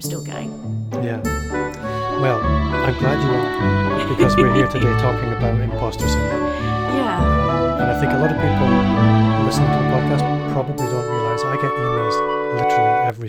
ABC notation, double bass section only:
X:1
M:2/4
L:1/8
Q:1/4=101
K:D
V:1 name="Double bass section" clef=bass
z4 | D,,2 z2 | D,,2 z2 | G,,,2 G,,,2 |
A,,,2 A,,,2 | D,,2 z2 | D,,2 z2 | G,,,2 A,,,2 |
D,,2 z2 | z4 | z4 |]